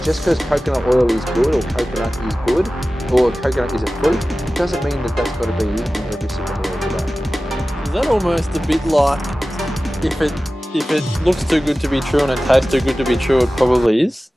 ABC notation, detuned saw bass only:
X:1
M:4/4
L:1/8
Q:1/4=173
K:Gphr
V:1 name="Detuned saw bass" clef=bass
F,,, E,,,2 z F,,,2 F,,,2- | F,,, E,,,2 F,,,4- F,,, | F,,, E,,,2 z F,,,2 F,,,2- | F,,, E,,,2 z F,,,3 F,, |
F,,, F,,,2 z F,,,2 F,,,2- | F,,, F,,,2 F,,,4- F,,, | F,,, F,,,2 z F,,,2 F,,,2- | F,,, F,,,2 F,,, z4 |
F,,, E,,,2 z F,,,2 F,,,2- | F,,, E,,,2 F,,,4- F,,, |]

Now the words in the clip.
Just because coconut oil is good or coconut is good or coconut is a fruit doesn't mean that that's got to be in every single meal of the day. So is that almost a bit like if it if it looks too good to be true and it tastes too good to be true, it probably is.